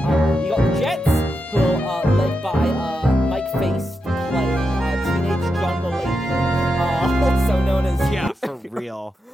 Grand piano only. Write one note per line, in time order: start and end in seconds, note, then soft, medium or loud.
0.03 0.09 D2 medium
0.08 0.29 D#2 medium
0.08 0.29 D#3 loud
0.08 0.29 A#3 medium
0.08 0.29 C#4 medium
0.08 0.29 G4 medium
0.57 0.78 A#1 loud
0.57 0.78 A#2 loud
0.57 0.78 D#3 medium
0.57 0.78 A#3 medium
0.57 0.78 C#4 medium
0.57 0.79 G4 medium
1.06 1.27 D#2 medium
1.06 1.27 D#3 medium
1.06 1.27 A#3 medium
1.06 1.27 C#4 medium
1.06 1.27 G4 medium
1.56 1.77 A#1 medium
1.56 1.77 A#2 medium
1.56 1.77 D#3 medium
1.56 1.76 A#3 medium
1.56 1.77 C#4 medium
1.56 1.77 G4 medium
2.03 2.25 G#1 medium
2.03 2.25 G#2 medium
2.03 2.25 D#3 medium
2.03 2.25 A#3 medium
2.03 2.25 C4 medium
2.03 2.25 G#4 medium
2.54 2.75 D#1 medium
2.54 2.75 D#2 medium
2.54 2.75 D#3 medium
2.54 2.75 A#3 medium
2.54 2.75 C4 medium
2.54 2.75 G#4 medium
3.05 3.26 C2 medium
3.05 3.26 C3 medium
3.05 3.26 E3 medium
3.05 3.26 A#3 medium
3.05 3.26 C4 medium
3.05 3.26 G4 medium
3.54 3.76 G1 medium
3.54 3.75 G2 medium
3.54 3.76 E3 medium
3.54 3.76 A#3 medium
3.54 3.76 C4 medium
3.54 3.76 G4 medium
4.05 4.26 F2 soft
4.05 4.26 F3 soft
4.05 4.26 G#3 soft
4.05 4.27 C4 soft
4.05 4.27 G4 soft
4.27 5.01 C2 medium
4.27 5.01 C3 medium
4.27 5.00 F3 medium
4.27 5.00 G#3 medium
4.27 5.01 C4 medium
4.32 5.02 G3 medium
5.03 5.99 F2 medium
5.03 5.98 C#3 medium
5.03 5.99 F3 medium
5.03 6.00 G#3 medium
5.03 6.00 F4 medium
6.04 6.25 A#1 medium
6.04 6.25 A#2 medium
6.04 6.25 C#3 soft
6.04 6.25 F3 soft
6.04 6.25 A#3 soft
6.04 6.25 F4 soft
6.27 6.99 F1 medium
6.27 6.99 F2 medium
6.27 6.98 C#3 medium
6.27 6.98 F3 medium
6.27 6.99 A#3 medium
6.31 7.00 F4 medium
7.00 7.94 C2 medium
7.00 7.94 C3 medium
7.00 7.94 G3 medium
7.00 7.94 G#3 medium
7.00 7.95 F4 medium
7.99 8.20 C#2 medium
7.99 8.19 C#3 medium
7.99 8.20 F3 soft
7.99 8.20 G#3 soft
7.99 8.20 F4 medium
8.20 8.28 G#1 medium
8.20 8.28 G#2 medium
8.20 8.28 C#3 medium
8.20 8.28 F3 medium
8.20 8.28 G#3 medium
8.24 8.28 F4 medium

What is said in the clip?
Um, you got the Jets, who are uh, led by uh, Mike Faist playing uh, teenage John Mulaney, uh, also known as. Yeah, for real.